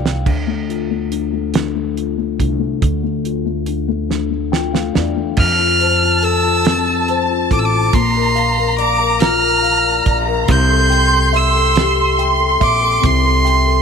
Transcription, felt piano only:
0.00 0.22 D3 medium
0.00 0.28 A3 soft
0.00 0.22 D4 medium
0.00 0.22 F4 medium
0.00 0.23 D5 medium
0.00 0.28 F5 medium
0.00 0.28 G5 medium
0.26 1.52 D3 medium
0.47 0.89 A3 medium
0.69 1.95 F4 soft
0.90 1.31 A3 soft
1.11 2.37 D4 soft
1.32 1.74 A3 soft
1.54 2.79 D3 medium
1.75 2.16 A3 soft
1.96 3.22 F4 medium
2.18 2.58 A3 soft
2.39 3.66 D4 soft
2.59 3.01 A3 soft
2.81 4.08 D3 medium
3.03 3.44 A3 medium
3.24 4.50 F4 medium
3.46 3.87 A3 medium
3.67 4.93 D4 medium
3.88 4.29 A3 medium
4.10 5.34 D3 medium
4.30 4.72 A3 soft
4.52 5.35 F4 medium
4.52 4.72 G5 medium
4.73 5.15 A3 soft
4.73 4.93 F5 medium
4.94 5.36 D4 medium
4.94 5.35 D5 medium
5.16 5.37 A3 medium
5.38 7.90 F3 medium
5.59 6.00 F4 medium
5.80 7.07 C5 medium
6.02 6.43 F4 medium
6.23 7.49 A4 medium
6.44 6.86 F4 medium
6.66 7.90 C4 medium
6.87 7.28 F4 medium
7.08 7.91 C5 medium
7.30 7.70 F4 medium
7.51 7.92 A4 medium
7.72 7.93 F4 medium
7.93 10.45 A#3 medium
8.15 8.56 A#4 medium
8.35 9.61 F5 medium
8.57 8.98 A#4 medium
8.78 10.04 D5 medium
8.99 9.40 A#4 medium
9.20 10.45 F4 medium
9.42 9.82 A#4 medium
9.62 10.46 F5 medium
9.84 10.25 A#4 soft
10.05 10.47 D5 medium
10.26 10.48 A#4 medium
10.48 12.99 C4 medium
10.69 11.10 A4 medium
10.90 12.17 G5 medium
11.11 11.53 A4 medium
11.33 12.59 E5 medium
11.55 11.95 A4 medium
11.76 13.82 G4 medium
11.97 12.37 A4 soft
12.19 13.43 G5 medium
12.39 12.79 A4 medium
12.60 13.82 E5 medium
12.81 13.22 A4 medium
13.01 13.82 C4 medium
13.23 13.65 A4 medium
13.45 13.82 G5 medium
13.66 13.82 A4 medium

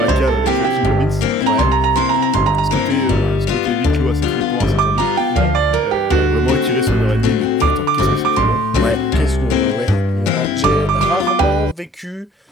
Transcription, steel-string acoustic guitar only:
0.09 0.80 C3 medium
0.46 0.64 E3 medium
0.46 0.64 A#3 medium
0.46 0.64 C4 medium
0.46 0.63 E4 loud
0.65 0.84 C4 medium
0.65 0.83 E4 medium
0.85 1.55 G2 medium
1.21 1.39 E3 medium
1.21 1.39 A#3 medium
1.21 1.40 C4 loud
1.21 1.39 E4 medium
1.40 1.59 C4 medium
1.40 1.58 E4 medium
1.59 2.30 C3 medium
1.96 2.14 E3 medium
1.96 2.14 A#3 medium
1.96 2.15 C4 medium
1.96 2.13 E4 loud
2.14 2.34 C4 soft
2.14 2.33 E4 medium
2.33 3.05 G2 medium
2.71 2.89 E3 medium
2.71 2.90 A#3 medium
2.71 2.90 C4 medium
2.71 2.89 E4 loud
2.90 3.09 C4 medium
2.90 3.08 E4 medium
3.09 3.46 G3 medium
3.47 3.65 G3 medium
3.47 3.66 B3 medium
3.47 3.64 F4 medium
3.65 3.84 B3 medium
3.65 3.84 F4 medium
3.84 4.56 D3 medium
4.22 4.40 G3 medium
4.22 4.41 B3 medium
4.22 4.40 F4 loud
4.41 4.60 B3 medium
4.41 4.59 F4 medium
4.60 4.97 G3 medium
4.98 5.16 G3 medium
4.98 5.16 B3 medium
4.98 5.16 F4 loud
5.17 5.36 B3 medium
5.17 5.35 F4 medium
5.36 5.72 F3 medium
5.74 6.09 E3 medium
6.10 6.47 D3 medium
6.48 6.66 D3 medium
6.48 6.67 A3 medium
6.48 6.67 C4 medium
6.48 6.65 F#4 loud
6.67 6.86 C4 soft
6.67 6.85 F#4 medium
6.87 7.58 A2 medium
7.23 7.42 D3 medium
7.23 7.42 A3 loud
7.23 7.42 C4 medium
7.23 7.40 F#4 loud
7.41 7.61 C4 medium
7.41 7.60 F#4 medium
7.60 7.97 D3 loud
7.98 8.35 D3 medium
7.98 8.35 A3 medium
7.98 8.35 C4 medium
7.98 8.35 F#4 medium
8.36 9.08 A2 medium
8.74 8.93 D3 medium
8.74 8.93 A3 medium
8.74 8.93 C4 loud
8.74 8.92 F#4 loud
8.94 9.13 C4 soft
8.94 9.12 F#4 medium
9.12 9.84 C3 loud
9.50 9.68 E3 medium
9.50 9.69 A#3 medium
9.50 9.69 C4 medium
9.50 9.68 E4 medium
9.69 9.88 C4 medium
9.69 9.87 E4 medium
9.88 10.60 G2 loud
10.26 10.44 E3 medium
10.26 10.44 A#3 loud
10.26 10.44 C4 loud
10.26 10.43 E4 loud
10.44 10.64 C4 medium
10.44 10.63 E4 medium
10.64 11.00 G3 loud
11.01 11.19 G3 medium
11.01 11.20 B3 medium
11.01 11.19 F4 loud
11.20 11.39 B3 soft
11.20 11.38 F4 medium
11.39 11.72 D3 medium

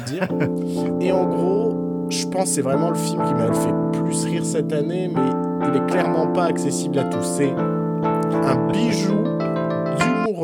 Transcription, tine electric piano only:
0.30 0.72 F3 medium
0.30 0.72 C4 medium
0.30 0.72 D4 medium
0.30 0.73 A4 medium
0.76 1.04 F3 medium
0.76 1.04 C4 medium
0.76 1.04 D4 medium
0.76 1.05 A4 medium
1.06 2.15 F3 medium
1.06 2.16 C4 medium
1.06 2.16 D4 medium
1.06 1.14 G#4 medium
1.15 2.20 A4 medium
2.72 3.14 E3 medium
2.72 3.14 A3 medium
2.72 3.15 D4 medium
2.72 3.15 A4 medium
3.18 3.46 E3 medium
3.18 3.46 A3 medium
3.18 3.47 D4 medium
3.18 3.47 A4 medium
3.48 4.58 E3 medium
3.48 4.58 A3 medium
3.48 3.56 C4 medium
3.48 4.59 E4 medium
3.56 4.62 D4 medium
5.15 5.57 F3 medium
5.15 5.57 C4 medium
5.15 5.57 D4 medium
5.15 5.58 A4 medium
5.60 5.88 F3 medium
5.60 5.89 C4 medium
5.60 5.89 D4 medium
5.60 5.90 A4 medium
5.91 7.00 F3 medium
5.91 7.00 C4 medium
5.91 7.01 D4 medium
5.91 5.99 E4 medium
6.00 7.01 F4 medium
6.98 7.13 A4 medium
6.98 7.13 F5 medium
7.13 7.42 F4 medium
7.13 7.42 D5 medium
7.43 7.73 E4 medium
7.43 7.72 C5 medium
7.57 7.99 E3 medium
7.57 7.99 A3 medium
7.57 8.00 D4 medium
7.57 8.00 A4 medium
8.03 8.31 E3 medium
8.03 8.31 A3 medium
8.03 8.31 D4 medium
8.03 8.32 A4 medium
8.33 9.42 E3 medium
8.33 9.43 A3 medium
8.33 9.43 D4 medium
8.33 9.09 E4 medium
9.10 9.25 E4 medium
9.10 9.25 C5 medium
9.25 9.39 D5 medium
9.40 9.55 G4 medium
9.40 9.55 E5 medium
9.56 9.70 E4 medium
9.56 9.70 C5 medium
9.70 9.85 D5 medium
9.86 10.15 G4 soft
9.86 10.15 E5 medium
9.99 10.07 E3 medium
9.99 10.26 C4 medium
9.99 10.26 D4 medium
9.99 10.26 A4 medium
10.06 10.26 F3 medium

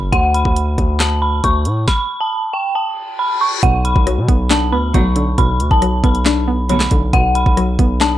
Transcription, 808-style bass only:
0.00 0.12 F#1 loud
0.13 0.44 D2 loud
0.45 0.77 D2 loud
0.78 1.41 D2 loud
1.44 1.67 D2 loud
1.66 1.87 A2 medium
3.63 3.94 B1 loud
3.96 4.19 B1 loud
4.18 4.28 B2 loud
4.28 4.74 B1 loud
4.72 4.93 D2 loud
4.94 5.36 B1 loud
5.38 5.61 B1 loud
5.60 5.70 D2 loud
5.71 6.02 B1 loud
6.04 6.88 B1 loud
6.91 7.12 B1 loud
7.13 7.45 B1 loud
7.46 7.78 B1 loud
7.79 8.18 B1 loud

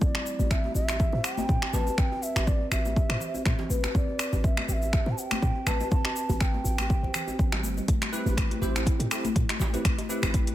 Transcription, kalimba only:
0.01 0.13 C4 loud
0.50 0.63 C4 medium
0.88 0.95 G4 medium
1.13 1.23 C5 medium
1.38 1.48 C4 medium
1.62 1.73 C4 medium
1.74 1.86 B4 medium
1.87 1.93 G4 medium
1.98 2.10 C4 loud
2.85 2.91 G4 medium
2.96 3.09 G4 medium
3.10 3.20 C5 medium
3.35 3.45 C4 medium
3.59 3.70 C4 medium
3.70 3.82 B4 medium
3.84 3.90 G4 medium
3.95 4.07 C4 loud
4.82 4.88 G4 medium
4.93 5.05 G4 medium
5.06 5.17 C5 medium
5.31 5.41 C4 medium
5.56 5.66 C4 medium
5.67 5.79 B4 medium
5.81 5.86 G4 medium
5.91 6.04 C4 medium
6.41 6.53 C4 medium
6.79 6.85 G4 medium
6.90 7.02 G4 loud
7.03 7.13 C5 medium
7.28 7.38 C4 medium
7.53 7.63 G3 loud
7.64 7.71 G3 medium
7.78 7.88 G3 medium
7.88 8.00 A3 loud
8.38 8.50 A3 medium
8.76 8.82 E4 medium
8.87 8.99 E4 medium
9.00 9.10 A4 medium
9.25 9.35 A3 medium
9.50 9.60 A3 medium
9.61 9.73 G4 medium
9.74 9.80 E4 medium
9.85 9.97 A3 loud
10.34 10.46 A3 medium

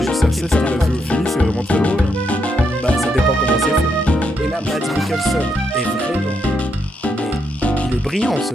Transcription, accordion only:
2.14 2.42 B4 medium
2.43 2.59 C5 medium
2.59 2.72 D5 medium
2.72 2.79 C5 medium
2.87 3.15 D5 loud
3.17 4.02 D#5 loud
4.38 4.52 C5 medium
4.52 4.58 D5 medium
4.67 4.82 D#5 medium
4.82 4.95 F5 medium
4.96 5.03 G5 medium
5.12 5.39 F5 medium
5.42 5.55 D#5 medium
5.56 5.69 G5 loud
5.70 6.00 D#5 medium
6.00 6.15 D5 medium
6.14 6.56 C5 medium

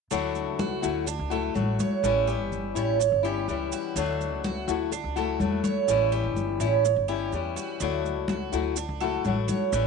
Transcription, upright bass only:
0.11 0.46 D2 medium
0.46 0.81 C#2 medium
0.83 1.17 D2 loud
1.19 1.54 C#2 medium
1.55 1.78 A1 medium
2.03 2.39 A1 loud
2.39 2.74 G1 medium
2.75 3.10 A1 medium
3.12 3.46 G1 medium
3.48 3.71 C#2 medium
3.96 4.31 D2 loud
4.31 4.66 C#2 medium
4.68 5.02 D2 medium
5.04 5.38 C#2 medium
5.39 5.63 E2 medium
5.88 6.25 A1 medium
6.23 6.58 G1 medium
6.60 6.95 A1 loud
6.96 7.31 G1 medium
7.32 7.56 E2 medium
7.80 8.16 D2 loud
8.16 8.51 C#2 medium
8.53 8.87 D2 medium
8.89 9.23 C#2 medium
9.25 9.48 A1 medium
9.72 9.86 A1 loud

